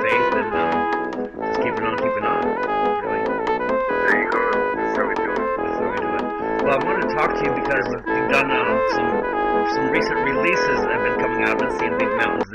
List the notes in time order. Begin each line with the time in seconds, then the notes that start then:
0.02 A4 C5
0.10 C2 F4 B4, davul high
0.24 davul high
0.31 A3 C4 G#4 B4, davul high
0.41 F4 A4, davul high
0.51 E2 E4 G#4, davul low
0.63 davul high
0.72 G#3 B3, davul high
0.93 B1, davul high
1.04 davul high
1.13 B3, davul high
1.17 G#3
1.25 davul high
1.34 A1, davul low
1.41 A4
1.55 A3 C4, davul high
1.62 B4
1.72 A4
1.77 E2 A4, davul high
1.92 B4
1.98 A3 C4 C5, davul high
2.11 davul high
2.20 E1 G#4, davul low
2.41 G#3 B3 A4, davul high
2.57 B4
2.62 G#1, davul high
2.67 G#4
2.82 G#3 B3, davul high
2.96 davul high
3.01 A1 B4, davul low
3.06 A4
3.23 A3 C4, davul high
3.28 B4
3.39 A4
3.46 B1 A4, davul high
3.59 B4
3.66 A3 C4 C5, davul high
3.80 davul high
3.88 E1 G#4 B4, davul low
4.02 davul high
4.09 G#3 B3 E4 G#4, davul high
4.22 F4 A4, davul high
4.29 E1 G#4 B4, davul high
4.43 davul high
4.50 G#1 G#3 B3, davul high
4.72 A1 E4, davul low
4.76 A4
4.94 A3 C4 G#4 A4 C5, davul high
5.01 G#4 B4
5.05 F4 A4
5.15 F1 E4 A4, davul high
5.26 G#4 B4
5.35 A3 C4 A4 C5, davul high
5.48 davul high
5.56 E1 E4 G#4, davul low
5.76 G#3 B3 F4
5.81 A4
5.90 G#4 B4
5.97 B1 E4 G#4, davul high
6.18 G#3 B3 E4 G#4, davul high
6.30 davul high
6.39 A1 E4 A4, davul low
6.59 A3 C4 G#4, davul high
6.64 B4
6.75 F4 A4
6.81 B1 E4 A4, davul high
6.94 G#4 B4
7.01 A3 C4 F4, davul high
7.09 A4
7.22 E1 E4, davul low
7.28 G#4
7.42 G#3 B3, davul high
7.56 davul high
7.65 G#1, davul high
7.77 davul high
7.85 G#3 B3, davul high
7.98 davul high
8.06 A1 E4 A4
8.26 A3 C4 G#4 B4
8.38 F4 A4
8.48 F1 E4 A4
8.60 G#4 B4
8.68 A3 C4 A4
8.72 C5
8.89 E1 E4
8.93 G#4
9.09 G#3 B3 F4 A4
9.20 G#4 B4
9.29 G#1 E4
9.33 G#4
9.52 G#3 B3
9.71 A1 E4 A4
9.91 A3 C4 G#4 B4
10.01 F4 A4
10.12 E2 E4 A4
10.24 G#4 B4
10.33 A3 C4 A4 C5
10.52 E1 G#4 B4
10.74 G#3 B3 E4 F4 G#4 A4
10.80 G#4
10.86 F4 A4
10.94 G#1 G#4 B4
11.15 G#3 B3 E4 A4
11.36 A1, davul low
11.57 A3 C4 G#4 B4, davul high
11.64 G#4
11.69 F4 A4
11.77 E2 E4 A4, davul high
11.90 G#4 B4
11.98 A3 C4 A4 C5, davul high
12.02 G#4 B4
12.08 A4 C5, davul high
12.18 E1 E4 G#4, davul low
12.38 G#3 B3 A4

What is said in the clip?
faith and um, just keeping on, keeping on. Really, There you go. That's how we do it. that's how we do it. Well, I wanted to talk to you because Yeah, you've done um, some some recent releases that have been coming out. I've been seeing Big Mountain's